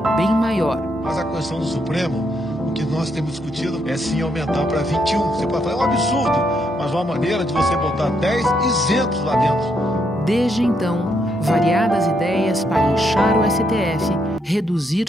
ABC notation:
X:1
M:4/4
L:1/8
Q:1/4=68
K:Dm
V:1 name="Grand piano"
[eac'e']2 [dgbd']4- [dgbd'] z | z [Gdg] [Aea]2 [=Bf=b] [dad']3 | [^cg^c']2 [=B^f=b]2 [Aea]3 z | z [F=Bf] [Gdg]2 [Aea] [Bg=b]3 |]
V:2 name="Grand piano"
D,, [F,A,CE]2 [F,A,CE] A,, [F,A,CE]2 [F,A,CE] | D,, [F,=B,DF]2 [F,B,DF] A,, [F,B,DF]2 [F,B,DF] | E,, [G,=B,D^F]2 [G,B,DF] =B,, [G,B,DF]2 [G,B,DF] | A,, [G,=B,DE]2 [G,B,DE] E,, [G,B,DE]2 [G,B,DE] |]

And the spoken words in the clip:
bem maior. Mas a questão do Supremo, o que nós temos discutido é sim aumentar para 21. Você pode falar, é um absurdo, mas uma maneira de você botar 10 isentos lá dentro. Desde então, variadas ideias para inchar o STF, reduzir